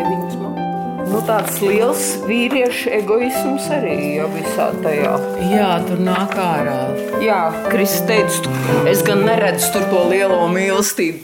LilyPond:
<<
  \new Staff \with { instrumentName = "Grand piano" } { \time 2/4 \key c \major \tempo 4 = 112 a''4 g''8. c''16 | g'4 b'4 | c''4. r16 g''16 | \key g \major e''4 d''4 |
c''4 b'8. g''16 | fis''4 e''4 | d''4 c''8. e''16 | \key c \major d''4 c''4 |
b'4 a'8. f''16 | d''4 c''8. a'16 | }
  \new Staff \with { instrumentName = "Grand piano" } { \time 2/4 \key c \major f16 g'16 b16 d'16 f16 g'16 b16 d'16 | e16 g'16 c'16 e'16 g16 g'16 d'16 f'16 | c'16 g'16 c'16 e'16 c'16 g'16 c'16 e'16 | \key g \major g8 e8 fis8 g8 |
a8 fis8 g4 | a8 fis8 g8 a8 | b8 gis8 a4 | \key c \major g8 f8 e8 c8 |
d8 e8 f4 | g8 b8 a4 | }
>>